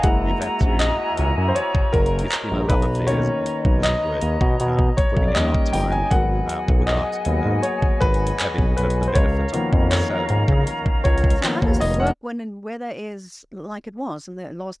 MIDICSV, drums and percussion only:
0, 0, Header, 1, 2, 480
1, 0, Start_track
1, 0, Key_signature, 5, "minor"
1, 0, Tempo, 759494
1, 26, Time_signature, 4, 2, 24, 8
1, 7675, End_track
2, 0, Start_track
2, 0, Title_t, "Drums"
2, 24, Note_on_c, 9, 42, 81
2, 25, Note_on_c, 9, 36, 119
2, 87, Note_off_c, 9, 42, 0
2, 88, Note_off_c, 9, 36, 0
2, 264, Note_on_c, 9, 42, 88
2, 327, Note_off_c, 9, 42, 0
2, 385, Note_on_c, 9, 36, 98
2, 448, Note_off_c, 9, 36, 0
2, 502, Note_on_c, 9, 42, 69
2, 507, Note_on_c, 9, 39, 114
2, 565, Note_off_c, 9, 42, 0
2, 570, Note_off_c, 9, 39, 0
2, 741, Note_on_c, 9, 42, 68
2, 804, Note_off_c, 9, 42, 0
2, 985, Note_on_c, 9, 42, 83
2, 1048, Note_off_c, 9, 42, 0
2, 1105, Note_on_c, 9, 36, 88
2, 1168, Note_off_c, 9, 36, 0
2, 1225, Note_on_c, 9, 42, 41
2, 1226, Note_on_c, 9, 36, 93
2, 1289, Note_off_c, 9, 36, 0
2, 1289, Note_off_c, 9, 42, 0
2, 1305, Note_on_c, 9, 42, 57
2, 1368, Note_off_c, 9, 42, 0
2, 1385, Note_on_c, 9, 42, 70
2, 1448, Note_off_c, 9, 42, 0
2, 1466, Note_on_c, 9, 39, 127
2, 1467, Note_on_c, 9, 42, 77
2, 1529, Note_off_c, 9, 39, 0
2, 1530, Note_off_c, 9, 42, 0
2, 1705, Note_on_c, 9, 36, 109
2, 1705, Note_on_c, 9, 42, 75
2, 1768, Note_off_c, 9, 36, 0
2, 1768, Note_off_c, 9, 42, 0
2, 1785, Note_on_c, 9, 42, 57
2, 1848, Note_off_c, 9, 42, 0
2, 1865, Note_on_c, 9, 42, 43
2, 1928, Note_off_c, 9, 42, 0
2, 1944, Note_on_c, 9, 42, 74
2, 2007, Note_off_c, 9, 42, 0
2, 2185, Note_on_c, 9, 42, 84
2, 2248, Note_off_c, 9, 42, 0
2, 2305, Note_on_c, 9, 36, 96
2, 2368, Note_off_c, 9, 36, 0
2, 2423, Note_on_c, 9, 42, 71
2, 2428, Note_on_c, 9, 39, 115
2, 2487, Note_off_c, 9, 42, 0
2, 2491, Note_off_c, 9, 39, 0
2, 2662, Note_on_c, 9, 42, 67
2, 2725, Note_off_c, 9, 42, 0
2, 2785, Note_on_c, 9, 36, 97
2, 2848, Note_off_c, 9, 36, 0
2, 2905, Note_on_c, 9, 42, 78
2, 2968, Note_off_c, 9, 42, 0
2, 3025, Note_on_c, 9, 36, 86
2, 3088, Note_off_c, 9, 36, 0
2, 3146, Note_on_c, 9, 42, 68
2, 3147, Note_on_c, 9, 36, 96
2, 3209, Note_off_c, 9, 42, 0
2, 3210, Note_off_c, 9, 36, 0
2, 3265, Note_on_c, 9, 36, 88
2, 3328, Note_off_c, 9, 36, 0
2, 3388, Note_on_c, 9, 39, 125
2, 3388, Note_on_c, 9, 42, 78
2, 3451, Note_off_c, 9, 39, 0
2, 3452, Note_off_c, 9, 42, 0
2, 3506, Note_on_c, 9, 36, 95
2, 3569, Note_off_c, 9, 36, 0
2, 3626, Note_on_c, 9, 42, 71
2, 3626, Note_on_c, 9, 46, 79
2, 3690, Note_off_c, 9, 42, 0
2, 3690, Note_off_c, 9, 46, 0
2, 3747, Note_on_c, 9, 42, 45
2, 3810, Note_off_c, 9, 42, 0
2, 3865, Note_on_c, 9, 42, 81
2, 3866, Note_on_c, 9, 36, 116
2, 3929, Note_off_c, 9, 36, 0
2, 3929, Note_off_c, 9, 42, 0
2, 4106, Note_on_c, 9, 42, 84
2, 4169, Note_off_c, 9, 42, 0
2, 4225, Note_on_c, 9, 36, 95
2, 4289, Note_off_c, 9, 36, 0
2, 4344, Note_on_c, 9, 42, 69
2, 4349, Note_on_c, 9, 39, 114
2, 4407, Note_off_c, 9, 42, 0
2, 4412, Note_off_c, 9, 39, 0
2, 4583, Note_on_c, 9, 42, 64
2, 4646, Note_off_c, 9, 42, 0
2, 4825, Note_on_c, 9, 42, 82
2, 4888, Note_off_c, 9, 42, 0
2, 4946, Note_on_c, 9, 36, 93
2, 5009, Note_off_c, 9, 36, 0
2, 5066, Note_on_c, 9, 42, 44
2, 5067, Note_on_c, 9, 36, 92
2, 5129, Note_off_c, 9, 42, 0
2, 5130, Note_off_c, 9, 36, 0
2, 5146, Note_on_c, 9, 42, 57
2, 5209, Note_off_c, 9, 42, 0
2, 5226, Note_on_c, 9, 42, 68
2, 5289, Note_off_c, 9, 42, 0
2, 5307, Note_on_c, 9, 39, 127
2, 5308, Note_on_c, 9, 42, 81
2, 5370, Note_off_c, 9, 39, 0
2, 5371, Note_off_c, 9, 42, 0
2, 5425, Note_on_c, 9, 36, 94
2, 5489, Note_off_c, 9, 36, 0
2, 5546, Note_on_c, 9, 42, 70
2, 5609, Note_off_c, 9, 42, 0
2, 5626, Note_on_c, 9, 42, 58
2, 5689, Note_off_c, 9, 42, 0
2, 5706, Note_on_c, 9, 42, 41
2, 5769, Note_off_c, 9, 42, 0
2, 5785, Note_on_c, 9, 42, 77
2, 5786, Note_on_c, 9, 36, 119
2, 5848, Note_off_c, 9, 42, 0
2, 5849, Note_off_c, 9, 36, 0
2, 6025, Note_on_c, 9, 42, 82
2, 6088, Note_off_c, 9, 42, 0
2, 6145, Note_on_c, 9, 36, 100
2, 6208, Note_off_c, 9, 36, 0
2, 6263, Note_on_c, 9, 42, 72
2, 6268, Note_on_c, 9, 39, 115
2, 6326, Note_off_c, 9, 42, 0
2, 6331, Note_off_c, 9, 39, 0
2, 6502, Note_on_c, 9, 42, 67
2, 6565, Note_off_c, 9, 42, 0
2, 6625, Note_on_c, 9, 36, 94
2, 6688, Note_off_c, 9, 36, 0
2, 6745, Note_on_c, 9, 42, 79
2, 6808, Note_off_c, 9, 42, 0
2, 6865, Note_on_c, 9, 36, 86
2, 6928, Note_off_c, 9, 36, 0
2, 6985, Note_on_c, 9, 42, 41
2, 6986, Note_on_c, 9, 36, 89
2, 7048, Note_off_c, 9, 42, 0
2, 7049, Note_off_c, 9, 36, 0
2, 7065, Note_on_c, 9, 42, 59
2, 7105, Note_on_c, 9, 36, 92
2, 7128, Note_off_c, 9, 42, 0
2, 7145, Note_on_c, 9, 42, 71
2, 7168, Note_off_c, 9, 36, 0
2, 7209, Note_off_c, 9, 42, 0
2, 7227, Note_on_c, 9, 39, 123
2, 7228, Note_on_c, 9, 42, 81
2, 7291, Note_off_c, 9, 39, 0
2, 7291, Note_off_c, 9, 42, 0
2, 7345, Note_on_c, 9, 36, 97
2, 7408, Note_off_c, 9, 36, 0
2, 7466, Note_on_c, 9, 42, 71
2, 7466, Note_on_c, 9, 46, 74
2, 7529, Note_off_c, 9, 42, 0
2, 7529, Note_off_c, 9, 46, 0
2, 7545, Note_on_c, 9, 42, 57
2, 7608, Note_off_c, 9, 42, 0
2, 7625, Note_on_c, 9, 42, 41
2, 7675, Note_off_c, 9, 42, 0
2, 7675, End_track
0, 0, End_of_file